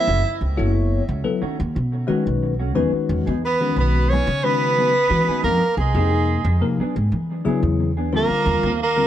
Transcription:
Already playing: E4 E5
0.06 F#1 E3 A3 C#4 F#4
0.24 muted clean electric guitar stroke
0.41 C#2, muted clean electric guitar stroke
0.57 F#1 F#3 A3 B3 C#4 E4 F#4 A4 C#5
0.74 muted clean electric guitar stroke
1.09 C#2
1.24 F#3 B3 E4 A4 B4, muted clean electric guitar stroke
1.42 D#3 A3 C#4 F#4, muted upright bass stroke
1.60 D#2, muted clean electric guitar stroke
1.75 B2, muted clean electric guitar stroke
2.07 D#3 G#3 A3 C#4 F#4 B4, muted upright bass stroke
2.26 B1, muted clean electric guitar stroke
2.43 muted clean electric guitar stroke
2.59 A3 C#4 F#4
2.75 E2 D#3 F#3 G#3 B3 C#4 D#4 F#4 G#4 B4
2.93 muted upright bass stroke, muted clean electric guitar stroke
3.09 E2, muted clean electric guitar stroke
3.27 E2 B3 D#4 G#4
3.44 B3 B4, muted clean electric guitar stroke
3.61 D#3 G#3 C#4 F#4 B4
3.76 B1 B3 B4
3.94 muted clean electric guitar stroke
4.10 F#3 B3 D#4 G#4 C#5
4.14 C#4
4.27 C#3, muted clean electric guitar stroke
4.44 D#3 G#3 B3 C#4 F#4 B4, muted clean electric guitar stroke
4.77 F#3 B3 D#4 G#4
4.95 muted clean electric guitar stroke
5.09 D#3 E3 G#3 C#4 F#4 B4, muted clean electric guitar stroke
5.28 B3 D#4 G#4, muted upright bass stroke
5.43 F2 G#3 A#3 C4 D#4 G4 A#4
5.63 muted clean electric guitar stroke
5.77 C2 G#3 G#4, muted clean electric guitar stroke
5.95 F2 C3 F3 A#3 C4 D#4 G4 G#4
6.13 muted clean electric guitar stroke
6.45 F2
6.61 C3 F3 A#3 D#4 A#4, muted clean electric guitar stroke
6.78 F#3 B3 D4 G#4, muted upright bass stroke
6.96 G#2, muted clean electric guitar stroke
7.12 E3, muted clean electric guitar stroke
7.45 C#3 F#3 B3 D4 E4 G#4, muted upright bass stroke
7.63 E2
7.79 muted clean electric guitar stroke
7.97 B3 D4 G#4
8.13 D#2 D3 F3 G3 A#3 C4 F4 G4 A#4
8.17 A#3
8.30 muted clean electric guitar stroke, muted upright bass stroke
8.46 D#2, muted clean electric guitar stroke
8.63 D#2 A#3 C4 G4
8.81 A#3 A#4, muted clean electric guitar stroke
8.96 D3 G3 C4 F4 A#4

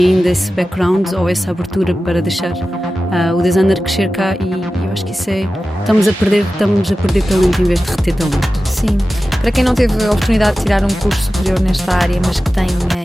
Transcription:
Already playing: F4 D#5
0.04 F2
0.15 F3
0.26 D#2
0.37 G#2
0.49 F#2
0.59 F3
0.69 F2 C5
0.82 F2
0.93 F3
1.04 F3
1.16 F2 F5
1.27 G#2
1.38 F#2
1.49 C3
1.61 F2
1.71 F2
1.83 F2
1.94 F3
2.05 D#2
2.16 G#2
2.28 F#2
2.38 F3
2.50 F2
2.61 F2
2.73 F3
2.83 F3
2.95 F2
3.06 G#2
3.17 F#2
3.28 C3
3.40 F2
3.51 F2
3.62 F2
3.73 F3
3.85 D#2
3.95 G#2
4.07 F#2
4.18 F3
4.29 F2
4.40 F2
4.52 F3
4.62 F3
4.74 F2
4.85 G#2
4.97 F#2
5.07 C3
5.19 F2
5.30 F2, noise sweep
5.41 F2
5.52 F3
5.64 D#2
5.74 G#2
5.86 F#2
5.97 F3
6.09 F2
6.19 F2
6.31 F3
6.42 F2
6.53 D#3
6.64 G#2
6.76 G#2
6.86 F2
6.98 F2
7.09 kick, closed hi-hat, crash, impact, shaker
7.21 F1 F2, closed hi-hat
7.31 F3, open hi-hat, shaker
7.43 F1 D#2, closed hi-hat, shaker
7.54 G#2, kick, clap, closed hi-hat, shaker
7.65 F#2, closed hi-hat
7.76 C2 F3, open hi-hat, shaker
7.88 F1 F2, closed hi-hat, shaker
7.98 F2, kick, closed hi-hat, shaker
8.10 F1 F3, closed hi-hat, mid tom
8.21 F3, open hi-hat, shaker
8.32 F1 F2, clap, closed hi-hat, shaker
8.43 G#2, kick, clap, closed hi-hat, shaker
8.55 F#2, closed hi-hat, mid tom
8.65 C2 C3, open hi-hat, shaker
8.77 F1 F2, closed hi-hat, shaker
8.88 F2, kick, closed hi-hat, shaker
8.99 F1 F2, closed hi-hat
9.10 F3, kick, open hi-hat, shaker
9.22 F1 D#2, closed hi-hat, shaker
9.33 G#2, kick, clap, closed hi-hat, shaker
9.44 F#2, closed hi-hat
9.55 C2 F3, open hi-hat, shaker
9.67 F1 F2, closed hi-hat, shaker
9.77 F2, kick, closed hi-hat, shaker
9.89 F1 F3, closed hi-hat, mid tom
10.00 F3, open hi-hat, shaker
10.11 F1 F2, closed hi-hat, shaker
10.22 G#2, kick, clap, closed hi-hat, shaker
10.34 F#2, closed hi-hat, mid tom
10.44 C2 C3, open hi-hat, shaker
10.56 F1 F2, closed hi-hat, shaker
10.67 F2, kick, closed hi-hat, shaker
10.79 F1 F2, closed hi-hat
10.89 F3, open hi-hat, shaker
11.01 F1 D#2, closed hi-hat, shaker
11.12 G#2, kick, clap, closed hi-hat, shaker
11.23 F#2, closed hi-hat
11.34 C2 F3, open hi-hat, shaker
11.46 F1 F2, closed hi-hat, shaker
11.56 F2, kick, closed hi-hat, shaker
11.68 F1 F3, closed hi-hat, mid tom
11.79 F3, open hi-hat, shaker
11.90 F1 F2, clap, closed hi-hat, shaker
12.01 G#2, kick, clap, closed hi-hat, shaker
12.13 F#2, closed hi-hat, mid tom
12.24 C2 C3, open hi-hat, shaker
12.35 F1 F2, closed hi-hat, shaker
12.46 F2, kick, closed hi-hat, shaker
12.58 F1 F2, closed hi-hat
12.68 F3, kick, open hi-hat, shaker
12.80 F1 D#2, closed hi-hat, shaker
12.91 G#2, kick, clap, closed hi-hat, shaker

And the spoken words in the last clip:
ainda esse background ou essa abertura para deixar uh, o designer crescer cá, e, e eu acho que isso é estamos a perder, estamos a perder talento em vez de reter talento. Sim. Para quem não teve a oportunidade de tirar um curso superior nesta área, mas que tenha